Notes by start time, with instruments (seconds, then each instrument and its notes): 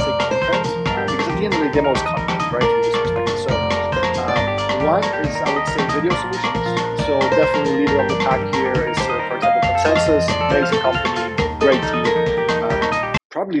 Already playing: upright bass F1
0.00 clean electric guitar F3 A#4, steel-string acoustic guitar D5
0.19 clean electric guitar A#4, cross-stick, closed hi-hat, low agogo, maracas
0.31 steel-string acoustic guitar C5, maracas
0.42 clean electric guitar D#3 C5, kick, maracas
0.53 clean electric guitar A#4, cross-stick, high conga, low agogo
0.64 clean electric guitar F3, steel-string acoustic guitar A#4, closed hi-hat, low conga, maracas
0.76 high conga
0.85 upright bass G1, clean electric guitar G2 D4 A#4, kick, cross-stick, low agogo, maracas
0.97 clean electric guitar G4
1.08 clean electric guitar D4 D5, closed hi-hat, high conga, low conga, maracas
1.19 cross-stick, low agogo
1.29 upright bass D2, clean electric guitar C3 G4, kick, high conga, maracas
1.42 high conga
1.51 clean electric guitar D3 A#4, cross-stick, closed hi-hat, low conga, low agogo, maracas
1.62 clean electric guitar G4
1.73 upright bass D#2, clean electric guitar D#3 D#4, kick, low conga, maracas
1.84 clean electric guitar A#4
1.95 clean electric guitar G4, kick, cross-stick, closed hi-hat, low agogo, maracas
2.06 clean electric guitar D#5, high conga
2.17 clean electric guitar G3 A#4, kick, high conga, maracas
2.28 clean electric guitar G4, cross-stick, high conga, low agogo
2.40 clean electric guitar A#3 D#5, closed hi-hat, low conga, maracas
2.51 low conga
2.61 upright bass A#1, clean electric guitar A#2 D4 D5, steel-string acoustic guitar A#4, kick, cross-stick, low agogo, maracas
2.72 clean electric guitar F4
2.81 clean electric guitar D4, closed hi-hat, maracas
2.93 clean electric guitar F4 D5, cross-stick, low agogo
3.04 upright bass F#1, clean electric guitar F3, kick, high conga, maracas
3.16 clean electric guitar F4, high conga
3.26 clean electric guitar D4, cross-stick, closed hi-hat, low conga, low agogo, maracas
3.38 maracas
3.48 upright bass F1, clean electric guitar F3 A#4, steel-string acoustic guitar D5, kick, low conga, maracas
3.70 clean electric guitar A#4, cross-stick, closed hi-hat, low agogo, maracas
3.82 maracas
3.92 clean electric guitar A#3 C5, kick, maracas
3.96 steel-string acoustic guitar C5
4.02 clean electric guitar A#4, cross-stick, high conga, low agogo
4.14 clean electric guitar F4, closed hi-hat, low conga, maracas
4.28 steel-string acoustic guitar D5
4.36 upright bass G1, clean electric guitar G2 D4 A#4, kick, cross-stick, low agogo, maracas
4.47 clean electric guitar G4
4.58 clean electric guitar A#4 D5, closed hi-hat, maracas
4.69 cross-stick, low agogo
4.80 upright bass G1, clean electric guitar G3 G4, kick, high conga, maracas
4.91 high conga
5.02 clean electric guitar A#3 A#4, cross-stick, closed hi-hat, low agogo, maracas
5.13 clean electric guitar G4, maracas
5.24 upright bass D#2, clean electric guitar D#3 D#4, kick, low conga, maracas
5.35 clean electric guitar A#4
5.45 clean electric guitar G4, cross-stick, closed hi-hat, low agogo, maracas
5.56 clean electric guitar D#5
5.67 clean electric guitar G3 A#4, kick, maracas
5.78 clean electric guitar G4, cross-stick, high conga, low agogo
5.88 clean electric guitar A#3 D#5, closed hi-hat, low conga, maracas
6.00 high conga
6.10 upright bass A#1, clean electric guitar A#2 F3 D4 F4 D5, kick, cross-stick, low agogo, maracas
6.15 clean electric guitar A#4
6.33 clean electric guitar A#4, closed hi-hat, maracas
6.44 clean electric guitar D5, cross-stick, low agogo
6.54 upright bass A#1, clean electric guitar F3, steel-string acoustic guitar A#4, kick, high conga, maracas
6.66 clean electric guitar F4, high conga
6.76 clean electric guitar D4, cross-stick, closed hi-hat, low conga, low agogo, maracas
6.88 maracas
6.98 upright bass F1, clean electric guitar F3 A#4, steel-string acoustic guitar D5, kick, low conga, maracas
7.21 clean electric guitar A#4, cross-stick, closed hi-hat, low agogo, maracas
7.32 steel-string acoustic guitar C5
7.43 clean electric guitar A#3 C5, kick, maracas
7.54 clean electric guitar A#4, cross-stick, high conga, low agogo
7.64 clean electric guitar F4, steel-string acoustic guitar A#4, closed hi-hat, low conga, maracas
7.75 high conga
7.86 upright bass G1, clean electric guitar G2 D4 A#4, kick, cross-stick, low agogo, maracas
7.99 clean electric guitar G4
8.09 clean electric guitar D4 D5, closed hi-hat, high conga, low conga, maracas
8.20 cross-stick, low agogo
8.31 upright bass G1, clean electric guitar G3 G4, kick, high conga, maracas
8.42 high conga
8.52 clean electric guitar A#3 A#4, cross-stick, closed hi-hat, low conga, low agogo, maracas
8.65 clean electric guitar G4, maracas
8.74 upright bass D#2, clean electric guitar D#3 D#4, kick, low conga, maracas
8.87 clean electric guitar A#4
8.96 clean electric guitar G4, steel-string acoustic guitar C5, kick, cross-stick, closed hi-hat, low agogo, maracas
9.08 clean electric guitar D#5, maracas
9.19 clean electric guitar G3 A#4
9.30 clean electric guitar G4
9.41 clean electric guitar A#3 D#5, steel-string acoustic guitar F5
9.62 upright bass F2, clean electric guitar F3 F5, kick, cross-stick, low agogo, maracas
9.74 clean electric guitar A4, maracas
9.85 clean electric guitar F4 A4, steel-string acoustic guitar D#5, closed hi-hat, maracas
9.95 clean electric guitar F5, cross-stick, high conga, low agogo
10.06 clean electric guitar C4, kick, maracas
10.17 high conga, maracas
10.28 clean electric guitar F4, steel-string acoustic guitar D5, cross-stick, closed hi-hat, low conga, low agogo, maracas
10.39 clean electric guitar A4, high conga, maracas
10.49 clean electric guitar C3 F4 A4, steel-string acoustic guitar C5, kick, maracas
10.61 clean electric guitar F5, high conga
10.71 upright bass F2, clean electric guitar F4, steel-string acoustic guitar A4, cross-stick, closed hi-hat, high conga, low agogo, maracas
10.84 clean electric guitar F4
10.93 upright bass F2, clean electric guitar C4 F4 F5, kick, maracas
11.05 cross-stick, low agogo
11.16 upright bass F2, clean electric guitar F4, closed hi-hat, maracas
11.27 maracas
11.38 upright bass D#2, clean electric guitar D#3, steel-string acoustic guitar A#4, kick, cross-stick, low agogo, maracas
11.60 clean electric guitar D#4 D#5, steel-string acoustic guitar A4, closed hi-hat, maracas
11.71 clean electric guitar G4, cross-stick, high conga, low agogo, maracas
11.82 clean electric guitar G3 D#4, kick, maracas
11.93 clean electric guitar D#5, high conga, maracas
12.04 clean electric guitar A#3, steel-string acoustic guitar A#4, cross-stick, closed hi-hat, low conga, low agogo, maracas
12.15 clean electric guitar D#4, high conga, maracas
12.26 clean electric guitar A#2 G4, kick, maracas
12.37 clean electric guitar G4, high conga, maracas
12.48 upright bass D#2, clean electric guitar D#4, cross-stick, closed hi-hat, high conga, low agogo, maracas
12.59 maracas
12.70 upright bass D#2, clean electric guitar G3 A#3 G4, kick, maracas
12.81 clean electric guitar D#4, cross-stick, low agogo
12.92 upright bass A#1, clean electric guitar D#4 D#5, closed hi-hat, low conga, maracas
13.03 clean electric guitar G4, maracas
13.14 upright bass F2, clean electric guitar F3 C5, kick, low agogo, maracas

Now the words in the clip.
say content, uh, because at the end of the day, demo is content, right? From this perspective. So, um, one is I would say video solutions. So definitely leader of the pack here is, uh, for example, Consensus, amazing company, great team. Uh, probably